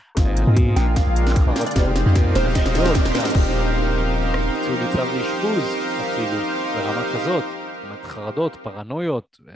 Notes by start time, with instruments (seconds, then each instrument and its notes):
0.15 808-style bass G#1, analog synth pad C3 G#3 A#3 F4, grand piano A#3 C4 D#4, supersaw synth C4 F4 G#4 A#4 D#5, kick, snare, closed hi-hat, riser
0.19 grand piano F4
0.37 closed hi-hat
0.47 808-style bass G#2, supersaw synth C4 F4 G#4 A#4 D#5
0.57 kick, closed hi-hat
0.76 808-style bass A#1, supersaw synth D4 F4 G#4 A#4 F5, digital synth lead G5, snare, closed hi-hat
0.94 analog synth pad D3, grand piano G#3 C4 D4, digital synth lead F5, kick, snare, closed hi-hat
0.98 grand piano F4
1.07 808-style bass A#1, supersaw synth D4 F4 G#4 A#4 F5, digital synth lead F5
1.16 closed hi-hat
1.27 snare
1.36 kick, closed hi-hat
1.46 808-style bass A#1, supersaw synth D4 F4 G#4 A#4 G5
1.56 snare, closed hi-hat
1.61 closed hi-hat
1.66 digital synth lead D5, closed hi-hat
1.71 grand piano G#3, closed hi-hat
1.75 808-style bass F1, analog synth pad F3 D#4 G4, grand piano C4 D#4 G4, supersaw synth D#4 G4 G#4 C5 F5, digital synth lead D5, kick, snare, closed hi-hat
1.96 snare, closed hi-hat
2.06 808-style bass F2, supersaw synth D#4 G4 G#4 C5 F5
2.15 kick, snare, closed hi-hat
2.33 808-style bass D#1, grand piano A#3 C4 F4, analog synth pad C4 D#4, supersaw synth D#4 G4 A#4 C5 F5, digital synth lead C5, snare, closed hi-hat
2.37 grand piano G4
2.55 digital synth lead D#5, kick, snare, closed hi-hat
2.66 808-style bass D#1, supersaw synth D#4 G4 A#4 C5 F5, snare
2.75 snare, closed hi-hat
2.86 snare
2.95 kick, snare, closed hi-hat
3.05 808-style bass D#1, supersaw synth D#4 G4 A#4 C5 G5, snare
3.15 snare, closed hi-hat
3.20 closed hi-hat
3.25 snare, closed hi-hat
3.30 grand piano A#3 C4, closed hi-hat
3.35 808-style bass D#1, analog synth pad F3 C4 D#4 G4, supersaw synth D#4 G4 A#4 C5 F5, grand piano F4 G4, kick, crash
4.34 cross-stick